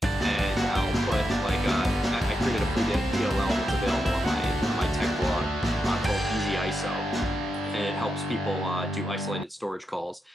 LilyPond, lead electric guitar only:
\new Staff \with { instrumentName = "Lead electric guitar" } { \time 4/4 \key g \major \tempo 4 = 157 <d' d''>8 <d' d''>4 <fis' fis''>8 <g' g''>4 <e' e''>8 <d' d''>8 | <b b'>4. r2 r8 | <c' c''>8 <c' c''>4 <e' e''>8 <g' g''>8 <e' e''>8 <e' e''>8 <fis' fis''>8~ | <fis' fis''>2. r4 |
g''1~ | g''1 | }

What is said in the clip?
and I'll put like uh, I, created a free DLL that's available on my on my tech blog uh, called Easy ISO, and it helps people uh, do isolated storage calls.